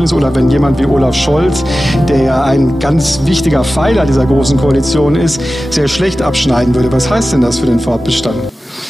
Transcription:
Already playing: C2 D3 F3 C4
0.12 D4
0.38 E4
0.64 D4
0.90 F4
1.42 E4
1.68 D4
1.94 F4
2.20 F4
2.45 C2 C3 B3 E4
2.98 D4
3.24 E4
3.50 C4
3.76 E4
4.30 D4
4.57 C4
4.84 E4
5.11 E4
5.37 C2 C3 B3 E4
5.91 C4
6.18 C4
6.44 E4
6.70 E4
6.96 B4
7.21 G4
7.48 E4
8.00 E4
8.26 G1 C4

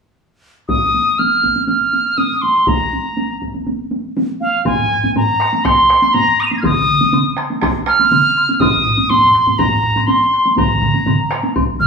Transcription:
0.68 D#6, taiko, taiko high
0.81 taiko high
0.94 taiko high
1.06 taiko high
1.19 F6, taiko high
1.32 taiko high
1.43 taiko, taiko high
1.56 taiko high
1.68 F6, taiko high
1.81 taiko high
1.93 taiko high
2.06 taiko high
2.17 D#6, taiko high
2.30 taiko high
2.41 C6, taiko high
2.56 taiko high
2.67 A#5, taiko, taiko high
2.81 taiko high
2.93 taiko high
3.05 taiko high
3.17 taiko high
3.30 taiko high
3.42 taiko, taiko high
3.54 taiko high
3.67 taiko high
3.79 taiko high
3.91 taiko high
4.05 taiko high
4.17 taiko high
4.29 taiko high
4.41 F5, taiko high
4.53 taiko high
4.65 G#5, taiko, taiko low-mid, taiko high, high woodblock
4.79 taiko low-mid
4.91 taiko low-mid
5.04 taiko low-mid, taiko high
5.16 A#5, taiko low-mid, taiko high, high woodblock
5.41 taiko rim, high woodblock
5.53 taiko high
5.64 C6, taiko rim, taiko, taiko high, high woodblock
5.90 taiko rim
6.02 taiko high, high woodblock
6.13 A#5, taiko low-mid, taiko high, high woodblock
6.40 D#6 F7, high woodblock
6.46 D#7
6.51 A#6 C7, taiko high
6.57 F6 G#6
6.63 D#6, taiko, taiko mid, taiko high, high woodblock
6.76 taiko mid
6.88 taiko mid
7.01 taiko mid, taiko high
7.12 taiko mid, taiko high, high woodblock
7.37 taiko rim, high woodblock
7.50 taiko high
7.62 taiko rim, taiko, taiko high, high woodblock
7.86 F6, taiko rim
7.99 taiko high, high woodblock
8.11 taiko mid, taiko high, high woodblock
8.37 high woodblock
8.49 taiko high
8.54 F6
8.60 D#6, taiko, taiko high, high woodblock
8.86 taiko low-mid
8.97 taiko high
9.09 C6, taiko low-mid, taiko high, high woodblock
9.23 taiko low-mid
9.35 taiko low-mid, high woodblock
9.47 taiko low-mid, taiko high
9.58 A#5, taiko, taiko low-mid, taiko high, high woodblock
9.72 taiko low-mid
9.83 taiko low-mid
9.96 taiko low-mid, taiko high, high woodblock
10.07 C6, taiko high, high woodblock
10.33 high woodblock
10.45 taiko high
10.57 A#5, taiko, taiko low-mid, taiko mid, taiko high, high woodblock
10.69 taiko low-mid, taiko mid
10.82 taiko low-mid, taiko mid
10.94 taiko high
11.06 taiko low-mid, taiko mid, taiko high, high woodblock
11.31 taiko rim, high woodblock
11.44 taiko high
11.56 taiko, taiko high, high woodblock
11.80 F6, taiko low-mid, taiko mid

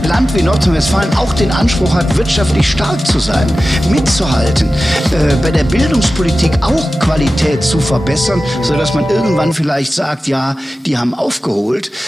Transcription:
Already playing: D5 E5 F5
0.03 A1 D3 E3 F3 C4, closed hi-hat, high bongo
0.14 kick, snare
0.29 closed hi-hat
0.38 D2, open hi-hat
0.53 closed hi-hat, high bongo, high conga
0.63 kick
0.78 high conga
0.87 D2, open hi-hat, low conga
1.02 closed hi-hat, high bongo
1.12 kick, snare
1.27 D2, closed hi-hat, high bongo
1.36 A1 D3 E3 F3 C4, open hi-hat, low conga
1.52 closed hi-hat
1.61 D2 D3 E3 F3 C4, kick
1.76 closed hi-hat, high conga
1.86 open hi-hat, low conga
2.00 A1 D3 E3 F3 C4, closed hi-hat
2.10 kick, snare, low conga
2.25 closed hi-hat
2.35 D2, open hi-hat
2.50 closed hi-hat, high bongo, high conga
2.60 kick
2.75 high conga
2.84 open hi-hat
2.99 closed hi-hat
3.09 kick, snare
3.24 closed hi-hat
3.33 D2 D3 E3 F3 C4 C5, open hi-hat, low conga
3.48 closed hi-hat
3.58 D2 D3 E3 F3 C4, kick
3.72 closed hi-hat, high conga
3.83 open hi-hat
3.97 A1 D3 E3 F3 C4, closed hi-hat, high bongo
4.07 kick, snare
4.22 closed hi-hat
4.32 D2, open hi-hat
4.46 closed hi-hat, high bongo, high conga
4.56 kick
4.71 high conga
4.81 D2, open hi-hat, low conga
4.96 closed hi-hat, high bongo
5.06 kick, snare
5.20 D2, closed hi-hat, high bongo
5.30 A1 D3 E3 F3 C4, open hi-hat, low conga
5.45 closed hi-hat
5.54 D2 D3 E3 F3 C4, kick
5.70 closed hi-hat, high conga
5.79 open hi-hat, low conga
5.93 A1 D3 E3 F3 C4, closed hi-hat
6.04 kick, snare, low conga
6.19 closed hi-hat
6.28 D2, open hi-hat
6.43 closed hi-hat, high bongo, high conga
6.53 kick
6.68 snare, closed hi-hat, high conga
6.78 open hi-hat
6.93 closed hi-hat
7.02 kick, snare
7.17 D3 E3 F3 E4, closed hi-hat
7.26 D2 D3 E3 F3 D4, snare, open hi-hat, high bongo, low conga
7.42 snare, closed hi-hat
7.51 B2 C3 G3 A3 A4 G5 B5, impact
8.25 B4
8.74 D5
9.23 C5

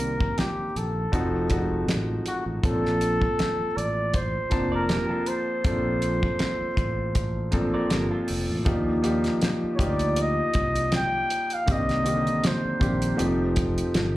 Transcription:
Already playing: C2 D#3 A#3 C4 D4 G4 A#4
0.00 closed hi-hat
0.20 kick
0.38 G4, snare, closed hi-hat
0.58 muted fingered electric bass stroke
0.76 A#1 A4, closed hi-hat
1.12 F1 F3 A3 C4 D#4 F#4, kick, closed hi-hat
1.50 F3 G#3 C4 D#4 F#4, kick, closed hi-hat
1.57 A3
1.88 A1, snare, closed hi-hat
2.26 F#4, closed hi-hat
2.46 A1
2.63 A#1 F3 A#3 C4 C#4 A4, kick, closed hi-hat
2.71 D4
2.86 snare
3.01 closed hi-hat
3.22 kick
3.39 snare, closed hi-hat
3.60 muted fingered electric bass stroke
3.77 A1 D5, closed hi-hat
4.14 C5, kick, closed hi-hat
4.50 F1 F3 A#3 C4 D4 A5, kick, closed hi-hat
4.72 A#4 D5
4.89 G4 A#4, snare, closed hi-hat
5.09 F4 A4
5.26 C5, closed hi-hat
5.64 A#1 F3 A#3 C4 D4 A4, kick, closed hi-hat
6.02 closed hi-hat
6.23 kick
6.39 snare, closed hi-hat
6.62 muted fingered electric bass stroke
6.77 A1, kick, closed hi-hat
7.15 kick, closed hi-hat
7.51 F3 A#3 C4 D4 A4, kick, closed hi-hat
7.74 A#4 D5
7.90 G1 G4 A#4, snare, closed hi-hat
8.11 F4 A4
8.28 F1, open hi-hat
8.50 A1
8.65 D#2 F3 A#3 D4 D#4 G4, kick, closed hi-hat
9.02 F3 A#3 D4 D#4 G4, closed hi-hat
9.24 snare, closed hi-hat
9.42 snare, closed hi-hat
9.64 muted fingered electric bass stroke
9.75 F3 A#3 D#4 F4 G4 C#5, kick
9.79 D2, closed hi-hat
9.84 D5
9.99 closed hi-hat
10.16 closed hi-hat
10.21 D#5
10.54 C2, kick, closed hi-hat
10.75 closed hi-hat
10.92 snare, closed hi-hat
10.96 G5
11.30 closed hi-hat
11.50 F5, closed hi-hat
11.66 C2 D#3 A#3 C4 D4 G4, kick, closed hi-hat
11.72 D#5
11.89 snare, closed hi-hat
12.04 D3 D#3 A#3 C4 G4, closed hi-hat
12.27 closed hi-hat
12.44 C5, snare, closed hi-hat
12.65 muted fingered electric bass stroke
12.79 A#1 D#3 A#3 C4 D4 G4, kick, closed hi-hat
13.02 closed hi-hat
13.16 F1 F3 A3 C4 D#4 G4, closed hi-hat
13.56 kick, closed hi-hat
13.78 closed hi-hat
13.94 G1, snare, closed hi-hat

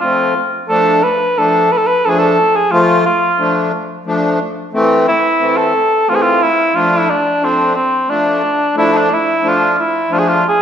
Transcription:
0.00 F3 A3 C4 F4
0.68 F3 A3 D4 A4
1.03 B4
1.37 F3 A3 D4 A4
1.72 B4
1.77 A4
1.87 B4
2.05 F3 A3 D4 A4
2.10 G#4
2.19 A4
2.56 G#4
2.71 F3 A3 F4
3.06 F4
3.38 F3 A3 D4
4.05 F3 A3 D4
4.73 E3 A3 C4
5.08 E4
5.39 E3 A3 C4
5.57 A4
6.07 E3 A3 C4 F4
6.15 G#4
6.22 F4
6.43 E4
6.74 F3 A3 D4 F4
6.94 E4
7.09 D4
7.41 F3 A3 C4 D4
7.75 C4
8.08 F3 A3 D4
8.75 F3 A3 D4 E4
8.96 D4
9.14 E4
9.42 F3 A3 D4
9.48 F4
9.72 F4
9.80 E4
10.09 F3 A3 D4 F4
10.19 G#4
10.28 F4
10.48 G#4

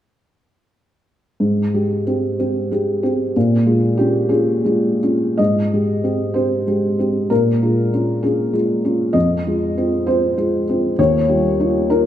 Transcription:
1.40 G#2
1.74 G#3 G4
2.07 C4 G4
2.39 C4 G4
2.71 G#3 G4
3.03 C4 G4
3.36 A#2
3.66 G#3 F4
3.98 C#4 F4 G4
4.29 C#4 F4 G#4
4.65 G#3 F4
5.03 C#4 F4
5.38 G#2 D#5
5.73 G#3 G4
6.03 C4 G4
6.34 C4 G4 C5
6.67 G#3 G4
6.99 C4 G4
7.30 A#2 A#4
7.63 G#3 F4
7.93 C#4 F4
8.23 C#4 F4 G#4
8.53 G#3 F4
8.85 C#4 F4
9.13 F2 D#5
9.47 G#3 F4
9.78 C4 F4
10.07 C4 F4 C5
10.37 G#3 F4
10.69 C4 F4
10.99 D#2 C#5
11.29 G3 F4
11.60 D#4 F4
11.90 D#4 F4 A#4

